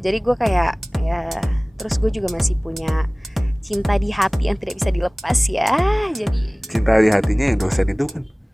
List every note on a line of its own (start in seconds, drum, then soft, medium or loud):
0.46 kick loud
0.46 closed hi-hat soft
0.83 closed hi-hat medium
0.95 kick loud
0.95 closed hi-hat soft
1.31 closed hi-hat medium
1.43 kick loud
1.43 closed hi-hat soft
1.80 closed hi-hat medium
1.91 kick loud
1.91 closed hi-hat soft
2.28 closed hi-hat medium
2.40 kick loud
2.40 closed hi-hat soft
2.77 closed hi-hat medium
2.88 kick loud
2.88 closed hi-hat soft
3.25 closed hi-hat medium
3.36 kick loud
3.36 closed hi-hat soft
3.73 closed hi-hat medium
3.85 kick loud
3.85 closed hi-hat soft
4.22 closed hi-hat medium
4.33 kick loud
4.33 closed hi-hat soft
4.70 closed hi-hat medium
4.82 kick loud
4.82 closed hi-hat soft
5.18 closed hi-hat medium
5.30 kick loud
5.30 closed hi-hat soft
5.67 closed hi-hat medium
5.78 kick loud
5.78 closed hi-hat soft
6.15 closed hi-hat medium
6.27 kick loud
6.27 closed hi-hat soft
6.64 closed hi-hat medium
6.75 kick loud
6.75 closed hi-hat soft
7.12 closed hi-hat medium
7.24 kick loud
7.24 closed hi-hat soft
7.48 kick medium
7.60 closed hi-hat medium
7.72 kick loud
7.72 closed hi-hat soft
8.09 closed hi-hat medium